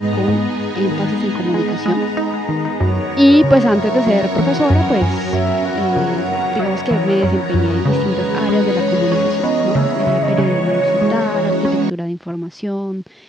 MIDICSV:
0, 0, Header, 1, 5, 480
1, 0, Start_track
1, 0, Tempo, 631579
1, 213, Time_signature, 4, 2, 24, 8
1, 9043, End_track
2, 0, Start_track
2, 0, Title_t, "Soft synth lead"
2, 0, Program_c, 0, 80
2, 2130, Note_on_c, 0, 73, 100
2, 2852, Note_on_c, 0, 76, 107
2, 2863, Note_off_c, 0, 73, 0
2, 3333, Note_on_c, 0, 78, 115
2, 3345, Note_off_c, 0, 76, 0
2, 3812, Note_on_c, 0, 80, 111
2, 3823, Note_off_c, 0, 78, 0
2, 4049, Note_off_c, 0, 80, 0
2, 4054, Note_on_c, 0, 76, 114
2, 4294, Note_on_c, 0, 78, 118
2, 4306, Note_off_c, 0, 76, 0
2, 5014, Note_on_c, 0, 73, 93
2, 5025, Note_off_c, 0, 78, 0
2, 5733, Note_off_c, 0, 73, 0
2, 5971, Note_on_c, 0, 71, 102
2, 6691, Note_on_c, 0, 73, 106
2, 6703, Note_off_c, 0, 71, 0
2, 7172, Note_on_c, 0, 75, 110
2, 7183, Note_off_c, 0, 73, 0
2, 7410, Note_on_c, 0, 76, 115
2, 7421, Note_off_c, 0, 75, 0
2, 7774, Note_on_c, 0, 75, 101
2, 7785, Note_off_c, 0, 76, 0
2, 7891, Note_on_c, 0, 73, 106
2, 7903, Note_off_c, 0, 75, 0
2, 9043, Note_off_c, 0, 73, 0
2, 9043, End_track
3, 0, Start_track
3, 0, Title_t, "Synth texture"
3, 0, Program_c, 1, 99
3, 0, Note_on_c, 1, 59, 82
3, 0, Note_on_c, 1, 82, 82
3, 9043, Note_off_c, 1, 59, 0
3, 9043, Note_off_c, 1, 82, 0
3, 9043, End_track
4, 0, Start_track
4, 0, Title_t, "String machine"
4, 0, Program_c, 2, 50
4, 0, Note_on_c, 2, 56, 79
4, 0, Note_on_c, 2, 59, 71
4, 0, Note_on_c, 2, 63, 73
4, 0, Note_on_c, 2, 68, 73
4, 0, Note_on_c, 2, 75, 91
4, 2103, Note_off_c, 2, 56, 0
4, 2103, Note_off_c, 2, 59, 0
4, 2103, Note_off_c, 2, 63, 0
4, 2103, Note_off_c, 2, 68, 0
4, 2104, Note_off_c, 2, 75, 0
4, 2132, Note_on_c, 2, 61, 75
4, 2132, Note_on_c, 2, 70, 73
4, 2133, Note_on_c, 2, 54, 83
4, 2133, Note_on_c, 2, 73, 86
4, 4033, Note_off_c, 2, 73, 0
4, 4052, Note_on_c, 2, 73, 93
4, 5942, Note_off_c, 2, 54, 0
4, 5942, Note_off_c, 2, 70, 0
4, 5953, Note_off_c, 2, 73, 0
4, 5971, Note_on_c, 2, 56, 76
4, 5971, Note_on_c, 2, 68, 73
4, 5971, Note_on_c, 2, 73, 88
4, 5972, Note_on_c, 2, 52, 84
4, 7873, Note_off_c, 2, 68, 0
4, 7892, Note_on_c, 2, 66, 73
4, 9043, Note_off_c, 2, 52, 0
4, 9043, Note_off_c, 2, 56, 0
4, 9043, Note_off_c, 2, 61, 0
4, 9043, Note_off_c, 2, 66, 0
4, 9043, Note_off_c, 2, 73, 0
4, 9043, End_track
5, 0, Start_track
5, 0, Title_t, "Synth arpeggio sound"
5, 0, Program_c, 3, 84
5, 0, Note_on_c, 3, 44, 76
5, 175, Note_off_c, 3, 44, 0
5, 212, Note_on_c, 3, 44, 99
5, 347, Note_off_c, 3, 44, 0
5, 692, Note_on_c, 3, 51, 73
5, 827, Note_off_c, 3, 51, 0
5, 1171, Note_on_c, 3, 56, 86
5, 1307, Note_off_c, 3, 56, 0
5, 1411, Note_on_c, 3, 56, 102
5, 1547, Note_off_c, 3, 56, 0
5, 1651, Note_on_c, 3, 63, 103
5, 1787, Note_off_c, 3, 63, 0
5, 1891, Note_on_c, 3, 51, 78
5, 2027, Note_off_c, 3, 51, 0
5, 2131, Note_on_c, 3, 42, 104
5, 2267, Note_off_c, 3, 42, 0
5, 2611, Note_on_c, 3, 49, 73
5, 2747, Note_off_c, 3, 49, 0
5, 3092, Note_on_c, 3, 54, 84
5, 3227, Note_off_c, 3, 54, 0
5, 3332, Note_on_c, 3, 52, 79
5, 3535, Note_off_c, 3, 52, 0
5, 3572, Note_on_c, 3, 42, 105
5, 3653, Note_off_c, 3, 42, 0
5, 3812, Note_on_c, 3, 42, 75
5, 4015, Note_off_c, 3, 42, 0
5, 4050, Note_on_c, 3, 42, 103
5, 4186, Note_off_c, 3, 42, 0
5, 4531, Note_on_c, 3, 49, 77
5, 4667, Note_off_c, 3, 49, 0
5, 5011, Note_on_c, 3, 54, 83
5, 5147, Note_off_c, 3, 54, 0
5, 5250, Note_on_c, 3, 52, 75
5, 5454, Note_off_c, 3, 52, 0
5, 5490, Note_on_c, 3, 42, 104
5, 5573, Note_off_c, 3, 42, 0
5, 5730, Note_on_c, 3, 42, 76
5, 5934, Note_off_c, 3, 42, 0
5, 5969, Note_on_c, 3, 49, 103
5, 6106, Note_off_c, 3, 49, 0
5, 6450, Note_on_c, 3, 56, 75
5, 6586, Note_off_c, 3, 56, 0
5, 6930, Note_on_c, 3, 61, 84
5, 7066, Note_off_c, 3, 61, 0
5, 7171, Note_on_c, 3, 59, 78
5, 7375, Note_off_c, 3, 59, 0
5, 7411, Note_on_c, 3, 49, 108
5, 7493, Note_off_c, 3, 49, 0
5, 7651, Note_on_c, 3, 49, 78
5, 7855, Note_off_c, 3, 49, 0
5, 7891, Note_on_c, 3, 49, 98
5, 8027, Note_off_c, 3, 49, 0
5, 8372, Note_on_c, 3, 56, 77
5, 8507, Note_off_c, 3, 56, 0
5, 8852, Note_on_c, 3, 61, 85
5, 8987, Note_off_c, 3, 61, 0
5, 9043, End_track
0, 0, End_of_file